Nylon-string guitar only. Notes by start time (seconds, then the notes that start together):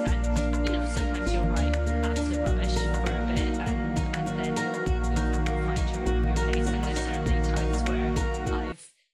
0.06 A#3
0.36 D4
0.66 F4
0.96 A#4
1.26 F4
1.56 D4
1.86 A#3
2.16 D4
2.46 F#4
2.76 A#4
3.06 F#4
3.36 D#4
3.66 A#3
3.96 D#4
4.26 F#4
4.56 A#4
4.86 F#4
5.16 D#4
5.46 A#3
5.76 D#4
6.06 F#4
6.36 A#4
6.66 F#4
6.96 D#4
7.26 A#3
7.56 D#4
7.86 F#4
8.16 A#4
8.46 F#4